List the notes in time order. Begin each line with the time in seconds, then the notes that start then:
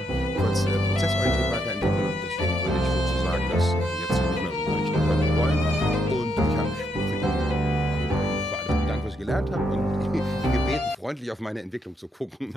Already playing: B4
0.09 C2 C3 E3 B3 C4 G4
0.35 G1 G2 E3 B3 C4 C5
0.39 G4
0.67 D5
0.96 E5
1.25 C2 C3 E3 B3 C4 G4
1.53 D5
1.82 G1 G2 E3 B3 C4 G4 B4
2.39 F2 F3 A3 C4 A4 D5
2.66 C2 C3 F3 A3 C4 C5
2.70 A4
3.33 B4
3.52 F2 F3 A3 C4 A4
3.80 C5
4.10 C2 C3 F3 A3 C4 A4
4.36 B4
4.50 A#4
4.66 G#1 G#2 D#3 G#3 A#3 G#4
4.93 D#1 D#2 D#3 G#3 A#3 C5
4.97 G#4
5.22 D5
5.51 D#5
5.81 G#1 G#2 D#3 G#3 A#3 G#4
5.93 C5
6.07 A#4
6.37 D#1 D#2 D#3 G#3 A#3 G#4
6.64 C5
6.79 B4
6.95 G1 G2 D3 G3 B3 G4
7.22 D2 D3 G3 B3 G4 C5
7.51 B4
8.09 G1 G2 D3 G3 B3 G4 D5
8.68 D2 D3 G3 B3 G4
9.27 C2 C3 D3 G3 C4 G4
9.55 G1 G2 D3 G3 C4
9.59 G4
10.16 C5
10.43 C2 C3 D3 G3 C4 G4 D5
10.72 F5